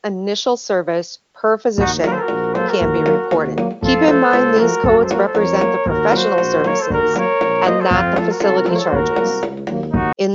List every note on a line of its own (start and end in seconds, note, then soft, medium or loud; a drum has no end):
1.78 2.07 D#2 medium
1.78 1.91 D#4 medium
1.78 1.91 F#4 medium
1.78 davul low medium
2.04 2.14 F#3 medium
2.04 2.14 A#3 medium
2.04 2.15 F#4 medium
2.04 2.13 A#4 medium
2.04 davul high medium
2.12 2.24 A4 medium
2.12 2.21 C5 medium
2.19 2.57 F#4 medium
2.19 2.55 A#4 medium
2.28 2.58 A#1 medium
2.28 davul high medium
2.44 davul high soft
2.54 2.65 F#3 medium
2.54 2.66 A#3 medium
2.54 2.71 A4 medium
2.54 2.70 C5 medium
2.54 davul high medium
2.69 3.57 F#4 medium
2.69 3.57 A#4 medium
2.69 davul high soft
2.81 3.09 D#2 medium
2.81 davul low medium
3.05 3.15 F#3 medium
3.05 3.16 A#3 medium
3.05 davul high medium
3.31 3.60 D#2 medium
3.31 davul high medium
3.46 davul high soft
3.57 3.67 F#3 medium
3.57 3.67 A#3 medium
3.57 davul high medium
3.71 davul high soft
3.81 4.10 F2 medium
3.81 4.11 F4 medium
3.81 4.10 A4 medium
3.81 davul low medium
4.07 4.18 F3 medium
4.07 4.18 A3 medium
4.07 4.61 A4 medium
4.07 4.60 C5 medium
4.07 davul high medium
4.33 4.61 C#2 medium
4.33 davul high medium
4.46 davul high soft
4.56 4.70 F3 medium
4.56 4.68 A3 medium
4.56 4.85 F#4 medium
4.56 4.86 A#4 medium
4.56 davul high medium
4.73 davul high soft
4.84 5.12 F#2 medium
4.84 4.97 F#4 medium
4.84 5.00 A4 medium
4.84 davul low loud
4.97 5.05 F#4 medium
4.97 5.05 A#4 medium
5.03 5.12 A4 soft
5.03 5.15 C5 medium
5.10 5.21 F#3 medium
5.10 5.21 A#3 medium
5.10 5.24 F#4 medium
5.10 5.25 A#4 medium
5.10 davul high medium
5.25 5.37 A4 medium
5.25 5.40 C5 medium
5.25 davul high soft
5.34 5.63 F2 medium
5.34 5.89 A#4 medium
5.34 5.90 C#5 medium
5.34 davul high medium
5.59 5.70 F#3 medium
5.59 5.72 A#3 soft
5.59 davul high medium
5.86 6.15 D#2 medium
5.86 6.12 F#4 medium
5.86 6.18 A#4 medium
5.86 davul low medium
6.12 6.23 F#3 medium
6.12 6.23 A#3 medium
6.12 6.67 F#4 medium
6.12 davul high medium
6.17 6.69 C5 loud
6.38 6.66 A#1 medium
6.38 davul high medium
6.52 davul high soft
6.63 6.74 F#3 medium
6.63 6.74 A#3 medium
6.63 6.81 A#4 medium
6.63 6.83 C#5 medium
6.63 davul high medium
6.79 6.88 A4 medium
6.79 6.91 C5 medium
6.79 davul high soft
6.89 7.17 D#2 medium
6.89 7.16 F#4 medium
6.89 7.20 A#4 loud
6.89 davul low medium
7.14 7.25 F#3 medium
7.14 7.24 A#3 medium
7.14 7.67 A#4 medium
7.14 davul high medium
7.18 7.68 C#5 medium
7.41 7.69 A#1 medium
7.41 davul high medium
7.56 davul high soft
7.66 7.77 F#3 medium
7.66 7.76 A#3 medium
7.66 7.82 C5 medium
7.66 7.82 D#5 medium
7.66 davul high medium
7.80 7.90 A4 medium
7.80 7.91 C5 medium
7.80 davul high soft
7.90 8.18 F2 medium
7.90 8.18 C4 medium
7.90 8.19 F4 loud
7.90 davul low medium
8.16 8.28 F3 medium
8.16 8.27 A3 medium
8.16 8.32 F4 medium
8.16 8.32 A4 medium
8.16 davul high medium
8.31 8.39 F#4 medium
8.31 8.42 A#4 medium
8.40 8.69 C2 medium
8.40 8.55 F4 medium
8.40 8.58 A4 medium
8.40 davul high medium
8.54 8.68 F#4 medium
8.54 8.71 A#4 medium
8.54 davul high soft
8.66 8.78 F3 medium
8.66 8.78 A3 medium
8.66 8.72 A4 medium
8.66 8.77 C5 medium
8.66 davul high medium
8.70 8.80 A#4 medium
8.75 8.91 A4 medium
8.75 8.86 C#5 medium
8.82 8.97 C5 medium
8.82 davul high soft
8.89 9.07 D#2 medium
8.89 9.42 F#4 medium
8.89 davul low medium
8.96 9.45 A#4 medium
9.06 davul high soft
9.16 9.41 C2 medium
9.16 9.27 F#3 medium
9.16 9.29 A#3 medium
9.16 davul high medium
9.32 davul high soft
9.43 9.66 C#2 medium
9.43 davul high medium
9.57 davul high soft
9.67 9.91 D#2 medium
9.67 9.79 F#3 medium
9.67 9.80 A#3 soft
9.67 davul high medium
9.83 davul high soft
9.92 10.13 D#2 medium
9.92 10.13 D#4 medium
9.92 10.13 F#4 medium
9.92 davul low medium